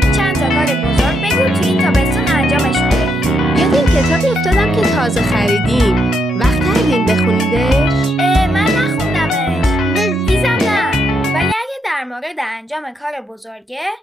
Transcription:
<<
  \new Staff \with { instrumentName = "Clean electric guitar" } { \time 6/8 \key e \major \tempo 4. = 62 b'16 cis''16 b'16 a'16 b'16 a'16 cis''16 a'16 b'16 cis''16 b'16 cis''16 | cis''16 b'16 cis''16 dis''16 e''16 fis''16 b'16 b'16 cis''16 b'16 cis''16 b'16 | b'16 e''16 cis''16 fis''16 e''16 cis''16 e''16 cis''16 e''16 cis''16 fis''16 e''16 | a'16 b'16 dis''16 cis''16 dis''16 b'16 dis''16 a'16 b'16 a'16 cis''16 b'16 |
b'16 e''16 cis''16 fis''16 e''16 cis''16 e''16 cis''16 e''16 cis''16 fis''16 e''16 | a'16 b'16 dis''16 cis''16 dis''16 b'16 cis''16 a'16 b'16 a'16 cis''16 b'16 | }
  \new Staff \with { instrumentName = "Clean electric guitar" } { \clef bass \time 6/8 \key e \major << { <e b e' gis'>8 a16 b16 e'8 b'8 e'8 b8 | <fis cis' fis'>8 cis'8 fis'8 e'16 fis'16 fis'8 cis'8 | r4 e'2 | r4 dis'4. a'8 |
r4 dis'2 | r4 e'4. fis'8 | } \\ { cis4 e4 gis,4 | b,4 fis4 fis,4 | e,4 e8 fis,8 gis,8 a,8 | b,4 fis4 fis,4 |
cis4 e8 cis8 dis8 e8 | fis,4 fis4 cis4 | } >> }
  \new Staff \with { instrumentName = "Picked electric bass" } { \clef bass \time 6/8 \key e \major cis,16 r16 e,8 r16 cis,8 r16 fis,16 fis,16 fis,8 | b,,8 dis,8. b,,8 r16 dis,4 | e,8 r8 gis,8 e,16 r16 b,,8 r16 cis,16 | b,,8 r8 dis,8 b,,16 r16 fis,8 r16 b,,16 |
cis,8 r8 fis,8 cis,16 r16 gis,,8 r16 f,16 | fis,8 r8 b,8 fis,16 r16 cis,8 r16 fis,16 | }
  \new DrumStaff \with { instrumentName = "Drums" } \drummode { \time 6/8 <hh bd>8 hh8 hh8 <hh bd sn>8 hh8 hh8 | <hh bd>8 hh8 hh8 <hh bd sn>8 hh8 sn16 sn16 | <cymc bd>8 hh8 <hh bd>8 <hh sn>8 hh8 hh8 | <hh bd>8 hh8 <hh bd>8 <hh sn>8 hh8 hh8 |
<hh bd>8 hh8 <hh bd>8 <hh sn>8 hh8 hh8 | <hh bd>8 hh8 <hh bd>8 <hh sn>8 hh8 hh8 | }
>>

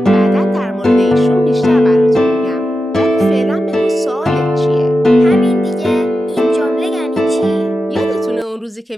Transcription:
\new Staff \with { instrumentName = "Nylon-string guitar" } { \time 4/4 \key c \major \tempo 4 = 114 << { <b f' a'>4 r8 <b f' a'>4. <b f' a'>4 | <e' a' d''>4. <e' a' d''>4. <e' a' d''>8 r8 | <c' f' a'>4. <b f' a'>4. <b f' a'>4 | <e' a' d''>4. <e' a' d''>4. <e' a' d''>4 | } \\ { g2 d2 | c'2 g2 | d2 g2 | c'2 g2 | } >> }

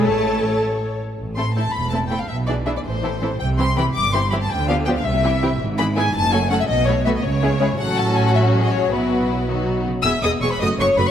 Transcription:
<<
  \new Staff \with { instrumentName = "Violin section" } { \time 6/8 \key a \major \tempo 4. = 108 cis''2~ cis''8 r8 | \key a \minor r8 c'''8 a''8 b''8 a''8 g''16 f''16 | e''8 d''8 e''16 d''16 c''4. | g''8 c'''8 b''8 d'''8 c'''8 b''16 a''16 |
g''8 f''8 g''16 f''16 e''4. | \key e \major r8 b''8 gis''8 a''8 gis''8 fis''16 e''16 | dis''8 cis''8 e''16 dis''16 cis''4. | fis''8 a''8 gis''16 fis''16 e''8. dis''16 cis''8 |
b'4. r4. | e'''8 dis'''8 cis'''16 b''16 dis'''8 cis'''8 b''16 r16 | }
  \new Staff \with { instrumentName = "Violin section" } { \time 6/8 \key a \major << { a''4. r4. | \key a \minor r8 a'8 a'8 r8 a'8 a'8 | r8 gis'8 gis'8 r8 a'8 a'8 | r8 g'8 g'8 r8 g'8 g'8 |
r8 g'8 g'8 r8 g'8 g'8 | \key e \major r8 gis'8 gis'8 r8 a'8 a'8 | r8 b'8 b'8 r8 gis'8 gis'8 | a'2 gis'4 |
fis'4. fis'4 r8 | e''8 dis''8 cis''16 b'16 dis''8 cis''8 b'16 cis''16 | } \\ { r2. | r8 e'8 e'8 r8 e'8 e'8 | r8 e'8 e'8 r8 e'8 e'8 | r8 e'8 e'8 r8 e'8 e'8 |
r8 d'8 d'8 r8 e'8 e'8 | r8 e'8 e'8 r8 fis'8 fis'8 | r8 fis'8 fis'8 r8 e'8 e'8 | fis'2. |
e'4. dis'4 r8 | r2. | } >> }
  \new Staff \with { instrumentName = "Viola section" } { \time 6/8 \key a \major a'2~ a'16 r8. | \key a \minor r8 <a c'>8 <a c'>8 r8 <a c'>8 <a c'>8 | r8 <e d'>8 <e d'>8 r8 <e c'>8 <e c'>8 | r8 <e c'>8 <e c'>8 r8 <e c'>8 <e c'>8 |
r8 <f b>8 <f b>8 r8 <e c'>8 <e c'>8 | \key e \major r8 <e b>8 <e b>8 r8 <a cis'>8 <a cis'>8 | r8 <a b>8 <a b>8 r8 <gis cis'>8 <gis cis'>8 | <fis cis'>2. |
<fis b>4. <fis b>4 r8 | <b gis'>8 <b gis'>8 <b gis'>8 <a fis'>8 <a fis'>8 <a fis'>8 | }
  \new Staff \with { instrumentName = "Cello section" } { \clef bass \time 6/8 \key a \major a4. r4. | \key a \minor a,4. e,4. | b,4. a,4. | c4. g,4. |
d4. c4. | \key e \major gis,4. fis,4. | b,4. cis4. | a,2. |
b,4. dis8 b,8 cis8 | e,8 e,8 e,8 fis,8 fis,8 fis,8 | }
  \new Staff \with { instrumentName = "Double bass section" } { \clef bass \time 6/8 \key a \major a,,2~ a,,8 r8 | \key a \minor a,,4. e,,4. | b,,4. a,,4. | c,4. g,,4. |
d,4. c,4. | \key e \major gis,,4. fis,,4. | b,,4. cis,4. | a,,2. |
b,,2~ b,,8 r8 | e,,8 e,,8 e,,8 fis,,8 fis,,8 fis,,8 | }
>>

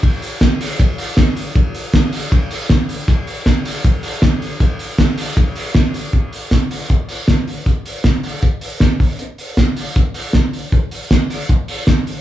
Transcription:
\new DrumStaff \with { instrumentName = "Drums" } \drummode { \time 4/4 \tempo 4 = 157 <bd cymr>8 hho8 <hhp bd cymr sn>8 hho8 <hhp bd cymr>8 hho8 <hhp bd cymr sn>8 hho8 | <hhp bd cymr>8 hho8 <hhp bd cymr sn>8 hho8 <hhp bd cymr>8 hho8 <hhp bd cymr sn>8 hho8 | <hhp bd cymr>8 hho8 <hhp bd cymr sn>8 hho8 <hhp bd cymr>8 hho8 <hhp bd cymr sn>8 hho8 | <hhp bd cymr>8 hho8 <hhp bd cymr sn>8 hho8 <hhp bd cymr>8 hho8 <hhp bd cymr sn>8 hho8 |
<hh bd>8 hho8 <hh bd sn>8 hho8 <hh bd>8 hho8 <hh bd sn>8 hho8 | <hh bd>8 hho8 <hh bd sn>8 hho8 <hh bd>8 hho8 <hh bd sn>8 <hho bd>8 | hh8 hho8 <hh bd sn>8 hho8 <hh bd>8 hho8 <hh bd sn>8 hho8 | <hh bd>8 hho8 <hh bd sn>8 hho8 <hh bd>8 hho8 <hh bd sn>8 hho8 | }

